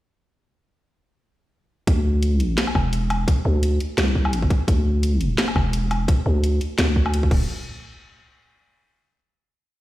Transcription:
1.87 D2, kick, closed hi-hat
2.23 closed hi-hat
2.40 closed hi-hat
2.58 snare, closed hi-hat
2.67 low woodblock
2.75 E1, kick, low woodblock
2.93 closed hi-hat
3.10 closed hi-hat, low woodblock
3.28 kick, closed hi-hat
3.45 D2
3.63 closed hi-hat
3.80 closed hi-hat
3.98 C2, snare, closed hi-hat
4.15 kick
4.25 low woodblock
4.33 closed hi-hat
4.42 kick
4.50 kick, closed hi-hat
4.68 D2, kick, closed hi-hat
5.03 closed hi-hat
5.21 closed hi-hat
5.38 snare, closed hi-hat
5.48 low woodblock
5.56 E1, kick, low woodblock
5.73 closed hi-hat
5.91 closed hi-hat, low woodblock
6.08 kick, closed hi-hat
6.26 D2
6.44 closed hi-hat
6.61 closed hi-hat
6.79 D2, snare, closed hi-hat
6.96 kick
7.06 low woodblock
7.14 closed hi-hat
7.23 kick
7.31 D1, kick, crash

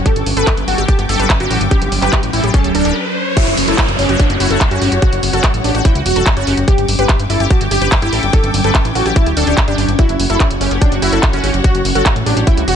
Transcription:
Already playing: F#3 C#4
0.06 G4 A4, kick, closed hi-hat, riser
0.14 G1 D6, closed hi-hat
0.26 G1 G5, open hi-hat
0.37 G1 A4 B4, closed hi-hat
0.47 kick, clap, closed hi-hat
0.57 G1, closed hi-hat
0.68 G1 F#4 A4, open hi-hat
0.78 G1 G4, closed hi-hat
0.88 G4 A5, kick, closed hi-hat
0.99 G1 G4, closed hi-hat
1.09 G1 G4 A4, open hi-hat
1.19 G1 B4, closed hi-hat
1.30 kick, clap, closed hi-hat
1.40 G1 F#4 G4, closed hi-hat
1.51 A1 A4, open hi-hat
1.61 G1, closed hi-hat
1.71 G4, kick, closed hi-hat
1.82 G1, closed hi-hat
1.92 G1, open hi-hat
2.02 G1 G4 B4, clap, closed hi-hat
2.13 kick, clap, closed hi-hat
2.23 A1, closed hi-hat
2.33 A1 E4 A4, open hi-hat
2.44 A1 G4, closed hi-hat
2.54 C#4 A5, kick, closed hi-hat
2.64 D1 G4, closed hi-hat
2.75 D1 D4 A4, open hi-hat
2.85 D1 G4, closed hi-hat
3.37 F#3 C#4 E4 F#4, kick, closed hi-hat, crash, downlifter
3.47 F#1, closed hi-hat
3.57 F#1 C#5, open hi-hat
3.68 F#1 E4 A4, closed hi-hat
3.78 kick, clap, closed hi-hat
3.88 F#1, closed hi-hat
3.99 F#1 C#4 G4, open hi-hat
4.09 F#1 F#4, closed hi-hat
4.20 D4 G5, kick, closed hi-hat
4.30 F#1 F#4 F#5, closed hi-hat
4.40 F#1 E4 F#4, open hi-hat
4.51 F#1 A4, closed hi-hat
4.61 kick, clap, closed hi-hat
4.71 F#1 C#4 F#4, closed hi-hat
4.82 G1 G4, open hi-hat
4.92 F#1, closed hi-hat
5.02 F#4, kick, closed hi-hat
5.13 F#1, closed hi-hat
5.23 F#1, open hi-hat
5.33 F#1 F#4 A4, closed hi-hat
5.44 kick, clap, closed hi-hat
5.54 A1, closed hi-hat
5.64 A1 D4 G4, open hi-hat
5.75 A1 F#4, closed hi-hat
5.85 E4 G5, kick, closed hi-hat
5.95 C#2 F#4, closed hi-hat
6.06 E1 F#4, open hi-hat
6.16 E1 A4, closed hi-hat
6.26 kick, clap, closed hi-hat
6.37 F#1 C#4 F#4, closed hi-hat
6.47 F#1 G4, open hi-hat
6.57 F#1, closed hi-hat
6.68 G4, kick, closed hi-hat
6.78 G1 D6, closed hi-hat
6.88 G1, open hi-hat
6.99 G1 G4 B4, closed hi-hat
7.09 kick, clap, closed hi-hat
7.19 G1, closed hi-hat
7.30 G1 E4 A4, open hi-hat
7.40 G1 G4, closed hi-hat
7.47 F#4 G5 A5, kick, closed hi-hat
7.61 G1 G4, closed hi-hat
7.71 G1 G4, open hi-hat
7.82 G1 B4, closed hi-hat
7.92 kick, clap, closed hi-hat
8.02 G1 E4 G4, closed hi-hat
8.13 A1 A4, open hi-hat
8.23 G1, closed hi-hat
8.33 G4 A4, kick, closed hi-hat
8.44 G1, closed hi-hat
8.54 G1, open hi-hat
8.64 G1 A4 B4, closed hi-hat
8.75 kick, clap, closed hi-hat
8.85 A1, closed hi-hat
8.95 A1 F#4 A4, open hi-hat
9.06 A1 G4, closed hi-hat
9.16 E4 A5, kick, closed hi-hat
9.26 D1 G4, closed hi-hat
9.37 D1 D4 A4, open hi-hat
9.47 D1 G4, closed hi-hat
9.57 kick, clap, closed hi-hat
9.68 G1 D4 G4, closed hi-hat
9.78 G1 G4, open hi-hat
9.89 G1, closed hi-hat
9.99 E4 F#4, kick, closed hi-hat
10.09 F#1, closed hi-hat
10.15 F#5
10.20 F#1, open hi-hat
10.30 F#1 E4 A4 C#5, closed hi-hat
10.40 kick, clap, closed hi-hat
10.51 F#1, closed hi-hat
10.61 F#1 C#4 G4, open hi-hat
10.71 F#1 G4, closed hi-hat
10.82 D4 G5, kick, closed hi-hat
10.92 F#1 F#4, closed hi-hat
11.02 F#1 E4 F#4, open hi-hat
11.13 F#1 A4, closed hi-hat
11.23 kick, clap, closed hi-hat
11.33 F#1 C#4 F#4, closed hi-hat
11.44 G1 G4, open hi-hat
11.54 F#1, closed hi-hat
11.64 F#4, kick, closed hi-hat
11.75 F#1, closed hi-hat
11.85 F#1, open hi-hat
11.95 F#1 F#4 A4, closed hi-hat
12.06 kick, clap, closed hi-hat
12.16 A1, closed hi-hat
12.26 A1 D4 G4, open hi-hat
12.37 A1 G4, closed hi-hat
12.47 E4 G5, kick, closed hi-hat
12.57 C#2 F#4, closed hi-hat
12.68 E1 F#4, open hi-hat

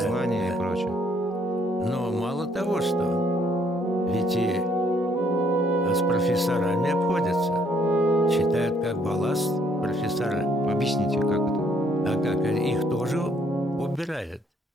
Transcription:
0.06 F#3 A#3 A#4 C#5
0.89 G#4
1.30 A#3 F#4 A#4
1.71 C#5
2.13 A#4
2.53 F3 B3 G#4 C#5
3.39 F4
3.81 F#3 A#3 F#4 A#4
4.47 B3
5.15 F3 C#4 G#4 B4
5.58 G#4
6.00 B4
6.41 A#4 C#5
6.83 C#5
7.24 D#5
7.65 E3 A#3 G#4 C#5
8.08 B4
8.52 A#4
8.93 D3 F#3 B3 F#4
9.80 F#4
10.23 C#3 G#3 F4 G#4
11.13 D#4
11.57 D#3 F#3 C#4 F#4
12.52 B3
12.99 C#3 F3 C#4 F4

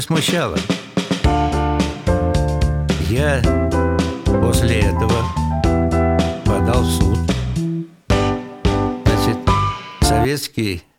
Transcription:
0.15 snare
0.28 snare
0.56 snare
0.70 snare
0.97 snare
1.11 snare
1.24 D2 D3 D4 F4 A4 F5, kick, crash
1.52 D2 D4 F4 A4 F5, closed hi-hat
1.80 snare, closed hi-hat
2.07 F2 D4 F4 A4 C5, kick, closed hi-hat
2.20 E2
2.34 D2, kick, closed hi-hat
2.48 closed hi-hat
2.61 D2, kick, closed hi-hat
2.89 snare, closed hi-hat
3.03 snare
3.16 D#2, closed hi-hat
3.44 E2 E3 C4 E4 G4 E5, kick, closed hi-hat
3.71 E2 C4 E4 G4 B4, closed hi-hat
3.99 snare, closed hi-hat
4.26 G2 C4 E4 G4 B4, kick, closed hi-hat
4.34 C5
4.41 F2
4.53 E2, kick, closed hi-hat
4.68 closed hi-hat
4.81 E2 A5, kick, closed hi-hat
4.96 G5 B5
5.09 A5 C6, snare, closed hi-hat
5.23 snare
5.36 D#2 A5, closed hi-hat
5.50 E5 G5
5.64 E2 E3 B3 E4 G4 E5, kick, closed hi-hat
5.91 E2 B3 E4 G4 E5, closed hi-hat
6.19 snare, closed hi-hat
6.45 G2 B3 E4 G4 B4, kick, closed hi-hat
6.60 F2
6.73 E2, kick, closed hi-hat
7.01 E2, kick, closed hi-hat
7.15 closed hi-hat
7.28 B1, snare, closed hi-hat
7.56 E3, closed hi-hat
8.10 G1 B3 D4 G4 D5, kick, snare, crash
8.65 G1 D4 G4, kick, snare
8.71 B3
9.06 G1 D4 G4, kick, snare
9.13 B3
9.47 G1 B5 D6, kick, snare, crash
10.02 D2 D3 D4 F4 A4 F5, kick, closed hi-hat

